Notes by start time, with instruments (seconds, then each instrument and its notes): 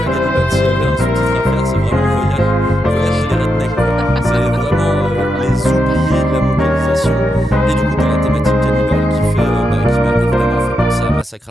Already playing: tonewheel organ E5
0.06 fingered electric bass E1, upright piano E3 G3 C4 E4 C5, horn section E4 G4 C5, tonewheel organ G4 C5 C6
0.37 fingered electric bass F1
0.51 fingered electric bass G1, upright piano G3 C4 E4 C5
0.83 fingered electric bass D2
0.99 fingered electric bass A#1, upright piano G3 C4 E4 C5, horn section E4 G4 A#4
1.45 fingered electric bass C2, upright piano G3 C4 E4 C5
1.76 fingered electric bass G1
1.91 fingered electric bass F1, upright piano G#3 C4 F4 C5, horn section C4 F4 G#4, tonewheel organ G#4 F5
2.23 fingered electric bass G1
2.38 fingered electric bass G#1, upright piano G#3 C4 F4 C5, horn section F4 G#4 C5
2.70 fingered electric bass G1
2.84 fingered electric bass F1, upright piano A3 D#4 F4 C5, tonewheel organ D#4 A4, horn section A4 D5
3.31 fingered electric bass A1, upright piano A3 D#4 F4 C5, horn section D#4 A4 C5
3.76 fingered electric bass A#1, upright piano A#2 A#3 D4 F4 D5, horn section D4 F4 A#4, tonewheel organ A#4 D5 D6
4.09 fingered electric bass C2
4.24 fingered electric bass A#1, upright piano A#3 D4 F4 D5, horn section A#4
4.56 horn section F4 B4 D5
4.71 fingered electric bass G1, upright piano G2 G3 D4 F4 B4, tonewheel organ G4 B5
5.02 horn section D4 F4 B4
5.17 fingered electric bass F1, upright piano G3 D4 F4 B4
5.48 fingered electric bass B1, horn section B4
5.64 fingered electric bass C2, upright piano C3 G3 C4 D#4 C5, horn section D#4 G4 C5, tonewheel organ D#4 C5 C6
5.95 fingered electric bass D#2
6.10 fingered electric bass D2, upright piano G3 C4 D#4 C5, horn section G4 D5
6.41 fingered electric bass C2
6.57 fingered electric bass D#2, upright piano D#3 G3 C#4 D#4 A#4, horn section G4 A#4 C#5, tonewheel organ C#5 A#5
7.04 fingered electric bass A#1, upright piano G3 C#4 D#4 C#5, horn section C#4 G4 A#4
7.35 fingered electric bass A#1
7.51 fingered electric bass C2, upright piano C3 G#3 C4 D#4 C5, horn section D#4 G#4 C5, tonewheel organ G#4 C5 C6
7.82 fingered electric bass D2
7.97 fingered electric bass D#2, upright piano G#3 C4 D#4 C5, horn section G#4 D5
8.28 fingered electric bass D2
8.44 fingered electric bass C2, upright piano G#3 C4 D#4 C5, horn section D#4 G#4 C5
8.91 fingered electric bass D#2, upright piano G#3 C4 D#4 D#5
9.21 fingered electric bass G#1
9.37 fingered electric bass A#1, upright piano A#2 A#3 D4 F4 D5, horn section D4 F4 G#4, tonewheel organ A#4 D5 F5 D6
9.68 fingered electric bass G#1
9.84 fingered electric bass C2, upright piano A#3 D4 F4 D5, horn section D4 F4 A#4
10.15 fingered electric bass A#1
10.31 fingered electric bass C2, upright piano A#3 D4 F4 C5, horn section F4 C5
10.78 fingered electric bass A#1, upright piano A#3 D4 F4 D5, horn section D5
11.09 fingered electric bass D2, horn section G4 A#4 D#5